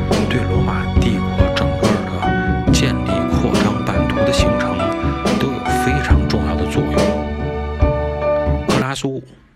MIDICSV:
0, 0, Header, 1, 7, 480
1, 0, Start_track
1, 0, Key_signature, 2, "minor"
1, 0, Tempo, 857143
1, 1498, Time_signature, 4, 2, 24, 8
1, 4939, End_track
2, 0, Start_track
2, 0, Title_t, "String section"
2, 0, Program_c, 0, 48
2, 0, Note_on_c, 0, 70, 68
2, 0, Note_on_c, 0, 73, 60
2, 0, Note_on_c, 0, 78, 64
2, 0, Note_on_c, 0, 85, 74
2, 1480, Note_off_c, 0, 70, 0
2, 1480, Note_off_c, 0, 78, 0
2, 1480, Note_off_c, 0, 85, 0
2, 1482, Note_off_c, 0, 73, 0
2, 1506, Note_on_c, 0, 74, 66
2, 1507, Note_on_c, 0, 71, 69
2, 1507, Note_on_c, 0, 78, 65
2, 1510, Note_on_c, 0, 86, 75
2, 3404, Note_off_c, 0, 71, 0
2, 3405, Note_off_c, 0, 86, 0
2, 3424, Note_on_c, 0, 69, 65
2, 3425, Note_on_c, 0, 81, 76
2, 4939, Note_off_c, 0, 69, 0
2, 4939, Note_off_c, 0, 74, 0
2, 4939, Note_off_c, 0, 78, 0
2, 4939, Note_off_c, 0, 81, 0
2, 4939, End_track
3, 0, Start_track
3, 0, Title_t, "Grand piano"
3, 0, Program_c, 1, 0
3, 0, Note_on_c, 1, 61, 73
3, 0, Note_on_c, 1, 73, 87
3, 756, Note_off_c, 1, 73, 0
3, 764, Note_off_c, 1, 61, 0
3, 774, Note_on_c, 1, 73, 92
3, 795, Note_on_c, 1, 61, 68
3, 1244, Note_off_c, 1, 61, 0
3, 1245, Note_on_c, 1, 78, 102
3, 1271, Note_off_c, 1, 73, 0
3, 1271, Note_on_c, 1, 66, 77
3, 1722, Note_off_c, 1, 66, 0
3, 1728, Note_on_c, 1, 76, 104
3, 1746, Note_off_c, 1, 78, 0
3, 1750, Note_on_c, 1, 64, 71
3, 2201, Note_off_c, 1, 64, 0
3, 2205, Note_on_c, 1, 74, 88
3, 2226, Note_on_c, 1, 62, 62
3, 2227, Note_off_c, 1, 76, 0
3, 2334, Note_off_c, 1, 62, 0
3, 2334, Note_on_c, 1, 73, 86
3, 2335, Note_off_c, 1, 74, 0
3, 2358, Note_on_c, 1, 61, 66
3, 2447, Note_off_c, 1, 73, 0
3, 2451, Note_on_c, 1, 74, 90
3, 2461, Note_off_c, 1, 61, 0
3, 2470, Note_on_c, 1, 62, 70
3, 2685, Note_on_c, 1, 76, 106
3, 2688, Note_off_c, 1, 62, 0
3, 2702, Note_off_c, 1, 74, 0
3, 2711, Note_on_c, 1, 64, 75
3, 3162, Note_off_c, 1, 64, 0
3, 3167, Note_on_c, 1, 78, 106
3, 3186, Note_off_c, 1, 76, 0
3, 3191, Note_on_c, 1, 66, 79
3, 3882, Note_off_c, 1, 66, 0
3, 3885, Note_on_c, 1, 74, 87
3, 3905, Note_on_c, 1, 62, 66
3, 3914, Note_off_c, 1, 78, 0
3, 4359, Note_off_c, 1, 62, 0
3, 4359, Note_off_c, 1, 74, 0
3, 4367, Note_on_c, 1, 74, 80
3, 4389, Note_on_c, 1, 62, 67
3, 4593, Note_off_c, 1, 74, 0
3, 4601, Note_on_c, 1, 74, 83
3, 4607, Note_off_c, 1, 62, 0
3, 4629, Note_on_c, 1, 62, 65
3, 4939, Note_off_c, 1, 62, 0
3, 4939, Note_off_c, 1, 74, 0
3, 4939, End_track
4, 0, Start_track
4, 0, Title_t, "Steel-string acoustic guitar"
4, 0, Program_c, 2, 25
4, 0, Note_on_c, 2, 42, 76
4, 0, Note_on_c, 2, 49, 75
4, 0, Note_on_c, 2, 61, 75
4, 0, Note_on_c, 2, 66, 76
4, 54, Note_on_c, 2, 54, 56
4, 57, Note_off_c, 2, 42, 0
4, 58, Note_off_c, 2, 49, 0
4, 59, Note_off_c, 2, 61, 0
4, 60, Note_on_c, 2, 58, 59
4, 66, Note_on_c, 2, 61, 61
4, 68, Note_off_c, 2, 66, 0
4, 70, Note_on_c, 2, 66, 67
4, 289, Note_off_c, 2, 66, 0
4, 295, Note_off_c, 2, 61, 0
4, 296, Note_off_c, 2, 54, 0
4, 296, Note_on_c, 2, 66, 52
4, 299, Note_off_c, 2, 58, 0
4, 302, Note_on_c, 2, 61, 48
4, 306, Note_on_c, 2, 58, 48
4, 311, Note_on_c, 2, 54, 39
4, 536, Note_off_c, 2, 54, 0
4, 537, Note_off_c, 2, 66, 0
4, 538, Note_on_c, 2, 42, 85
4, 539, Note_off_c, 2, 58, 0
4, 540, Note_off_c, 2, 61, 0
4, 541, Note_on_c, 2, 49, 77
4, 543, Note_on_c, 2, 54, 91
4, 545, Note_on_c, 2, 58, 84
4, 546, Note_on_c, 2, 61, 90
4, 548, Note_on_c, 2, 66, 100
4, 770, Note_off_c, 2, 66, 0
4, 777, Note_on_c, 2, 66, 50
4, 778, Note_off_c, 2, 42, 0
4, 778, Note_off_c, 2, 61, 0
4, 780, Note_off_c, 2, 49, 0
4, 780, Note_off_c, 2, 54, 0
4, 782, Note_off_c, 2, 58, 0
4, 784, Note_on_c, 2, 61, 50
4, 788, Note_on_c, 2, 58, 46
4, 794, Note_on_c, 2, 54, 45
4, 1253, Note_off_c, 2, 66, 0
4, 1255, Note_off_c, 2, 61, 0
4, 1255, Note_on_c, 2, 66, 49
4, 1260, Note_off_c, 2, 58, 0
4, 1261, Note_on_c, 2, 61, 48
4, 1266, Note_on_c, 2, 58, 42
4, 1269, Note_off_c, 2, 54, 0
4, 1271, Note_on_c, 2, 54, 40
4, 1494, Note_off_c, 2, 54, 0
4, 1497, Note_off_c, 2, 66, 0
4, 1497, Note_on_c, 2, 47, 74
4, 1500, Note_off_c, 2, 61, 0
4, 1501, Note_on_c, 2, 54, 75
4, 1502, Note_off_c, 2, 58, 0
4, 1505, Note_on_c, 2, 59, 78
4, 1507, Note_on_c, 2, 62, 88
4, 1509, Note_on_c, 2, 66, 78
4, 1971, Note_off_c, 2, 54, 0
4, 1974, Note_on_c, 2, 54, 61
4, 1975, Note_off_c, 2, 59, 0
4, 1978, Note_off_c, 2, 47, 0
4, 1981, Note_on_c, 2, 59, 61
4, 1983, Note_off_c, 2, 62, 0
4, 1985, Note_on_c, 2, 62, 62
4, 1988, Note_off_c, 2, 66, 0
4, 1991, Note_on_c, 2, 66, 67
4, 2455, Note_off_c, 2, 59, 0
4, 2455, Note_on_c, 2, 47, 77
4, 2456, Note_off_c, 2, 54, 0
4, 2458, Note_on_c, 2, 54, 78
4, 2461, Note_on_c, 2, 59, 82
4, 2462, Note_off_c, 2, 62, 0
4, 2463, Note_off_c, 2, 66, 0
4, 2464, Note_on_c, 2, 62, 83
4, 2465, Note_on_c, 2, 66, 80
4, 2690, Note_off_c, 2, 66, 0
4, 2696, Note_off_c, 2, 47, 0
4, 2696, Note_on_c, 2, 66, 54
4, 2698, Note_off_c, 2, 54, 0
4, 2698, Note_off_c, 2, 62, 0
4, 2700, Note_off_c, 2, 59, 0
4, 2704, Note_on_c, 2, 62, 48
4, 2711, Note_on_c, 2, 59, 43
4, 3171, Note_off_c, 2, 66, 0
4, 3174, Note_on_c, 2, 66, 54
4, 3181, Note_off_c, 2, 62, 0
4, 3183, Note_off_c, 2, 59, 0
4, 3183, Note_on_c, 2, 62, 43
4, 3190, Note_on_c, 2, 59, 42
4, 3416, Note_off_c, 2, 66, 0
4, 3416, Note_on_c, 2, 50, 67
4, 3417, Note_off_c, 2, 59, 0
4, 3417, Note_off_c, 2, 62, 0
4, 3419, Note_on_c, 2, 57, 80
4, 3424, Note_on_c, 2, 62, 88
4, 3428, Note_on_c, 2, 66, 81
4, 3891, Note_off_c, 2, 50, 0
4, 3892, Note_off_c, 2, 57, 0
4, 3901, Note_off_c, 2, 62, 0
4, 3907, Note_off_c, 2, 66, 0
4, 3909, Note_on_c, 2, 66, 65
4, 4124, Note_off_c, 2, 66, 0
4, 4131, Note_on_c, 2, 66, 47
4, 4141, Note_on_c, 2, 62, 41
4, 4147, Note_on_c, 2, 57, 38
4, 4367, Note_off_c, 2, 57, 0
4, 4370, Note_on_c, 2, 50, 69
4, 4371, Note_off_c, 2, 62, 0
4, 4374, Note_off_c, 2, 66, 0
4, 4374, Note_on_c, 2, 57, 77
4, 4378, Note_on_c, 2, 62, 76
4, 4381, Note_on_c, 2, 66, 78
4, 4603, Note_off_c, 2, 66, 0
4, 4610, Note_on_c, 2, 66, 51
4, 4611, Note_off_c, 2, 62, 0
4, 4614, Note_off_c, 2, 50, 0
4, 4616, Note_off_c, 2, 57, 0
4, 4618, Note_on_c, 2, 62, 43
4, 4626, Note_on_c, 2, 57, 42
4, 4939, Note_off_c, 2, 57, 0
4, 4939, Note_off_c, 2, 62, 0
4, 4939, Note_off_c, 2, 66, 0
4, 4939, End_track
5, 0, Start_track
5, 0, Title_t, "Upright piano"
5, 0, Program_c, 3, 0
5, 0, Control_c, 3, 64, 127
5, 0, Note_on_c, 3, 54, 48
5, 55, Note_off_c, 3, 54, 0
5, 55, Note_on_c, 3, 54, 53
5, 285, Note_off_c, 3, 54, 0
5, 293, Note_on_c, 3, 54, 55
5, 531, Note_off_c, 3, 54, 0
5, 539, Note_on_c, 3, 54, 57
5, 1005, Note_off_c, 3, 54, 0
5, 1014, Note_on_c, 3, 54, 52
5, 1249, Note_off_c, 3, 54, 0
5, 1257, Note_on_c, 3, 54, 53
5, 1490, Note_off_c, 3, 54, 0
5, 1497, Note_on_c, 3, 59, 67
5, 1505, Control_c, 3, 64, 0
5, 1604, Control_c, 3, 64, 127
5, 1733, Note_off_c, 3, 59, 0
5, 1741, Note_on_c, 3, 59, 54
5, 1975, Note_off_c, 3, 59, 0
5, 1983, Note_on_c, 3, 59, 57
5, 2213, Note_off_c, 3, 59, 0
5, 2221, Note_on_c, 3, 59, 58
5, 2454, Note_off_c, 3, 59, 0
5, 2463, Note_on_c, 3, 59, 58
5, 2934, Note_off_c, 3, 59, 0
5, 2943, Note_on_c, 3, 59, 54
5, 3169, Note_off_c, 3, 59, 0
5, 3177, Note_on_c, 3, 59, 52
5, 3411, Note_off_c, 3, 59, 0
5, 3416, Note_on_c, 3, 50, 67
5, 3425, Control_c, 3, 64, 0
5, 3511, Control_c, 3, 64, 127
5, 3657, Note_on_c, 3, 57, 51
5, 3894, Note_off_c, 3, 50, 0
5, 3902, Note_on_c, 3, 50, 52
5, 4131, Note_off_c, 3, 57, 0
5, 4139, Note_on_c, 3, 57, 51
5, 4370, Note_off_c, 3, 50, 0
5, 4378, Note_on_c, 3, 50, 50
5, 4849, Note_off_c, 3, 57, 0
5, 4857, Note_on_c, 3, 57, 51
5, 4939, Note_off_c, 3, 50, 0
5, 4939, Note_off_c, 3, 57, 0
5, 4939, End_track
6, 0, Start_track
6, 0, Title_t, "Fretless electric bass"
6, 0, Program_c, 4, 35
6, 0, Note_on_c, 4, 30, 90
6, 1236, Note_off_c, 4, 30, 0
6, 1257, Note_on_c, 4, 34, 77
6, 1481, Note_off_c, 4, 34, 0
6, 1499, Note_on_c, 4, 35, 99
6, 1836, Note_off_c, 4, 35, 0
6, 1859, Note_on_c, 4, 35, 79
6, 3156, Note_off_c, 4, 35, 0
6, 3417, Note_on_c, 4, 38, 97
6, 3755, Note_off_c, 4, 38, 0
6, 3775, Note_on_c, 4, 38, 85
6, 4939, Note_off_c, 4, 38, 0
6, 4939, End_track
7, 0, Start_track
7, 0, Title_t, "Drums"
7, 61, Note_on_c, 9, 38, 101
7, 117, Note_off_c, 9, 38, 0
7, 299, Note_on_c, 9, 43, 65
7, 355, Note_off_c, 9, 43, 0
7, 538, Note_on_c, 9, 36, 87
7, 538, Note_on_c, 9, 43, 66
7, 594, Note_off_c, 9, 36, 0
7, 594, Note_off_c, 9, 43, 0
7, 781, Note_on_c, 9, 36, 85
7, 837, Note_off_c, 9, 36, 0
7, 900, Note_on_c, 9, 43, 69
7, 956, Note_off_c, 9, 43, 0
7, 1022, Note_on_c, 9, 38, 103
7, 1078, Note_off_c, 9, 38, 0
7, 1260, Note_on_c, 9, 43, 57
7, 1316, Note_off_c, 9, 43, 0
7, 1379, Note_on_c, 9, 43, 60
7, 1435, Note_off_c, 9, 43, 0
7, 1495, Note_on_c, 9, 43, 95
7, 1498, Note_on_c, 9, 36, 91
7, 1551, Note_off_c, 9, 43, 0
7, 1554, Note_off_c, 9, 36, 0
7, 1856, Note_on_c, 9, 43, 64
7, 1912, Note_off_c, 9, 43, 0
7, 1978, Note_on_c, 9, 38, 105
7, 2034, Note_off_c, 9, 38, 0
7, 2214, Note_on_c, 9, 43, 67
7, 2270, Note_off_c, 9, 43, 0
7, 2453, Note_on_c, 9, 43, 68
7, 2456, Note_on_c, 9, 36, 85
7, 2509, Note_off_c, 9, 43, 0
7, 2512, Note_off_c, 9, 36, 0
7, 2815, Note_on_c, 9, 43, 71
7, 2871, Note_off_c, 9, 43, 0
7, 2940, Note_on_c, 9, 38, 102
7, 2996, Note_off_c, 9, 38, 0
7, 3180, Note_on_c, 9, 43, 56
7, 3236, Note_off_c, 9, 43, 0
7, 3298, Note_on_c, 9, 43, 62
7, 3354, Note_off_c, 9, 43, 0
7, 3418, Note_on_c, 9, 36, 92
7, 3419, Note_on_c, 9, 43, 98
7, 3474, Note_off_c, 9, 36, 0
7, 3475, Note_off_c, 9, 43, 0
7, 3781, Note_on_c, 9, 43, 62
7, 3837, Note_off_c, 9, 43, 0
7, 3902, Note_on_c, 9, 38, 110
7, 3958, Note_off_c, 9, 38, 0
7, 4142, Note_on_c, 9, 43, 61
7, 4198, Note_off_c, 9, 43, 0
7, 4377, Note_on_c, 9, 36, 86
7, 4378, Note_on_c, 9, 43, 64
7, 4433, Note_off_c, 9, 36, 0
7, 4434, Note_off_c, 9, 43, 0
7, 4739, Note_on_c, 9, 43, 68
7, 4795, Note_off_c, 9, 43, 0
7, 4863, Note_on_c, 9, 38, 98
7, 4919, Note_off_c, 9, 38, 0
7, 4939, End_track
0, 0, End_of_file